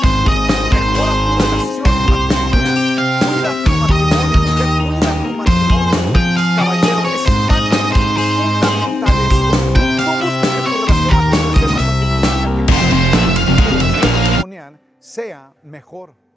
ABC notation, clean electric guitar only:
X:1
M:4/4
L:1/8
Q:1/4=133
K:Cphr
V:1 name="Clean electric guitar"
A,, A C E A E A C | C, G C2 G2 G C | E, G B, E G E G B, | F, A C F A F A C |
A,, A C E A E A C | C, G C =E G E G C | E, G B, E C, =E G B, | z8 |]